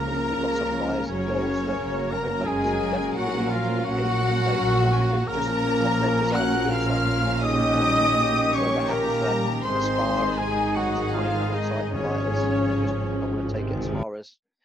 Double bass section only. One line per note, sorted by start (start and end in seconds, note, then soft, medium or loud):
0.00 0.27 C#2 medium
0.36 1.00 C#2 medium
1.08 1.70 F#1 medium
1.78 2.39 F#1 medium
2.48 3.09 F#1 medium
3.17 3.77 A#1 medium
3.85 4.48 A#1 medium
4.57 5.20 A#1 medium
5.28 9.61 A#1 medium
9.66 14.03 G#1 medium